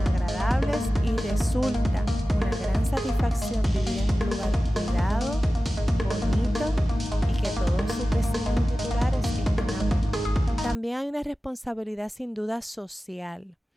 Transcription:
Already playing: synth drone G#2 D#3
0.06 synth arpeggio sound A#3, kick, closed hi-hat
0.18 sub bass G#1, closed hi-hat
0.28 synth arpeggio sound G#3, open hi-hat
0.40 sub bass G#1, synth arpeggio sound A#3, closed hi-hat
0.51 kick, closed hi-hat
0.62 sub bass G#1, synth arpeggio sound G#3, cross-stick, closed hi-hat
0.73 synth arpeggio sound A#3, cross-stick, open hi-hat
0.85 sub bass G#1, closed hi-hat
0.95 synth arpeggio sound G#3, kick, closed hi-hat
1.07 sub bass G#1, synth arpeggio sound A#3, closed hi-hat
1.18 cross-stick, open hi-hat
1.30 sub bass G#1, synth arpeggio sound G#3, closed hi-hat
1.40 synth arpeggio sound A#3, kick
1.52 sub bass G#1, closed hi-hat
1.63 synth arpeggio sound G#3, open hi-hat
1.69 closed hi-hat
1.74 sub bass G#1, synth arpeggio sound A#3, closed hi-hat
1.85 kick, closed hi-hat
1.97 sub bass G#1, synth arpeggio sound G#3, closed hi-hat
2.07 synth arpeggio sound A#3, kick, open hi-hat
2.19 sub bass G#1, closed hi-hat
2.30 synth arpeggio sound G#3, kick, closed hi-hat
2.42 sub bass G#1, synth arpeggio sound A#3, cross-stick, closed hi-hat
2.52 cross-stick, open hi-hat
2.64 sub bass G#1, synth arpeggio sound G#3, closed hi-hat
2.75 synth arpeggio sound A#3, kick, closed hi-hat
2.86 sub bass G#1, closed hi-hat
2.97 synth arpeggio sound G#4, cross-stick, open hi-hat
3.09 sub bass G#1, synth arpeggio sound A#3, closed hi-hat
3.19 kick
3.31 sub bass G#1, synth arpeggio sound A#3, closed hi-hat
3.42 synth arpeggio sound G#3, open hi-hat
3.48 closed hi-hat
3.54 sub bass G#1, closed hi-hat
3.64 synth drone G#2 D#3, kick, closed hi-hat, crash, ride
3.76 sub bass G#1, synth arpeggio sound G#3, closed hi-hat
3.87 synth arpeggio sound A#3, open hi-hat, ride
3.98 sub bass G#1, closed hi-hat
4.09 synth arpeggio sound G#3, kick, closed hi-hat, ride
4.21 sub bass G#1, synth arpeggio sound A#3, cross-stick, closed hi-hat
4.31 cross-stick, open hi-hat, ride
4.43 sub bass G#1, synth arpeggio sound G#3, closed hi-hat
4.54 synth arpeggio sound A#3, kick, closed hi-hat, ride
4.65 sub bass G#1, closed hi-hat
4.76 synth arpeggio sound G#3, cross-stick, open hi-hat, ride
4.88 sub bass G#1, synth arpeggio sound A#3, closed hi-hat
4.98 kick, ride
5.10 sub bass G#1, synth arpeggio sound G#3, closed hi-hat
5.21 synth arpeggio sound A#3, open hi-hat, ride
5.27 closed hi-hat
5.33 sub bass G#1, closed hi-hat
5.43 synth arpeggio sound G#3, kick, closed hi-hat, ride
5.55 sub bass G#1, synth arpeggio sound A#3, closed hi-hat
5.66 kick, open hi-hat, ride
5.77 sub bass G#1, synth arpeggio sound G#3, closed hi-hat
5.88 synth arpeggio sound A#3, kick, closed hi-hat, ride
6.00 sub bass G#1, cross-stick, closed hi-hat
6.10 synth arpeggio sound G#3, cross-stick, open hi-hat, ride
6.22 sub bass G#1, synth arpeggio sound A#3, closed hi-hat
6.33 kick, closed hi-hat, ride
6.45 sub bass G#1, synth arpeggio sound G#3, closed hi-hat
6.55 synth arpeggio sound A#3, cross-stick, open hi-hat, ride
6.67 sub bass G#1, closed hi-hat
6.78 synth arpeggio sound G#3, kick, ride
6.89 sub bass G#1, synth arpeggio sound A#3, closed hi-hat
7.00 open hi-hat, ride
7.06 closed hi-hat
7.12 sub bass G#1, synth arpeggio sound G#3, closed hi-hat
7.22 synth arpeggio sound A#3, kick, closed hi-hat, ride
7.34 sub bass G#1, closed hi-hat
7.45 synth arpeggio sound G#3, open hi-hat, ride
7.56 sub bass G#1, synth arpeggio sound A#3, closed hi-hat
7.67 kick, closed hi-hat, ride
7.79 sub bass G#1, synth arpeggio sound G#3, cross-stick, closed hi-hat
7.89 synth arpeggio sound A#3, cross-stick, open hi-hat, ride
8.01 sub bass G#1, closed hi-hat
8.12 synth arpeggio sound G#3, kick, closed hi-hat, ride
8.24 sub bass G#1, synth arpeggio sound A#3, closed hi-hat
8.34 cross-stick, open hi-hat, ride
8.46 sub bass G#1, synth arpeggio sound G#3, closed hi-hat
8.57 synth arpeggio sound A#3, kick, ride
8.68 sub bass G#1, closed hi-hat
8.79 synth arpeggio sound G#3, open hi-hat, ride
8.85 closed hi-hat
8.91 sub bass G#1, synth arpeggio sound A#3, closed hi-hat
9.01 kick, closed hi-hat, ride
9.13 sub bass G#1, synth arpeggio sound G#3, closed hi-hat
9.24 synth arpeggio sound A#3, kick, open hi-hat, ride
9.36 sub bass G#1, closed hi-hat
9.46 synth arpeggio sound G#3, kick, closed hi-hat, ride
9.58 sub bass G#1, synth arpeggio sound A#3, cross-stick, closed hi-hat
9.69 cross-stick, open hi-hat, ride
9.80 sub bass G#1, synth arpeggio sound G#3, closed hi-hat
9.91 synth arpeggio sound A#3, kick, closed hi-hat, ride
10.03 sub bass G#1, closed hi-hat
10.13 synth arpeggio sound G#4, cross-stick, open hi-hat, ride
10.25 sub bass G#1, synth arpeggio sound G#4, closed hi-hat
10.36 kick, ride
10.47 sub bass G#1, synth arpeggio sound A#3, closed hi-hat
10.58 synth arpeggio sound D#4, open hi-hat, ride
10.64 closed hi-hat
10.70 sub bass G#1, closed hi-hat

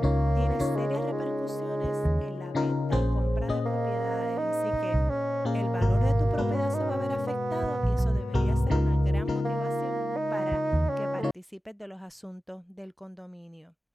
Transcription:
Already playing: fm electric piano C#3 C#4 D#4 F4 A#4
0.02 fingered electric bass C#2, fm electric piano C#3 C#4 D#4 F4 C#5, bassoon A#3
0.59 fm electric piano C#3 C#4 D#4 F4 C#5, muted fingered electric bass stroke
0.76 bassoon G#3
0.98 bassoon A#3
1.12 bassoon G#3
1.49 bassoon G#3
1.84 muted fingered electric bass stroke
2.05 fingered electric bass D#2
2.55 fm electric piano C#3 C#4 D#4 F4 A#4
2.91 fingered electric bass A#1, fm electric piano A#2 A#3 C#4 G#4 C5
3.48 fm electric piano A#2 A#3 C#4 G#4 D#5, muted fingered electric bass stroke
3.65 bassoon A#3
4.38 bassoon D#4
4.73 muted fingered electric bass stroke
4.94 fingered electric bass C2
5.10 bassoon C#4
5.45 fm electric piano A#2 A#3 C#4 G#4 A#4, bassoon A#3
5.81 fingered electric bass G#1, fm electric piano G#2 B2 G#3 F#4 A#4, bassoon A#3
6.37 fm electric piano G#2 G#3 B3 F#4 B4, muted fingered electric bass stroke
6.54 bassoon C#4
6.75 bassoon D#4
6.90 bassoon C#4
7.27 bassoon B3
7.63 muted fingered electric bass stroke
7.83 fingered electric bass A#1
7.98 fingered electric bass B1
8.34 fingered electric bass C2, fm electric piano G#2 G#3 B3 F#4 A#4
8.70 fingered electric bass C#2, fm electric piano C#3 G#3 D#4 F4 A#4
9.28 fm electric piano C#3 G#3 D#4 F4 A#4, muted fingered electric bass stroke
9.45 bassoon A#3
10.17 bassoon D#4
10.52 muted fingered electric bass stroke
10.73 fingered electric bass D#2
10.89 bassoon C#4
11.19 fm electric piano C#3, bassoon A3
11.23 fm electric piano G#3 D#4 F4 C#5, bassoon A#3

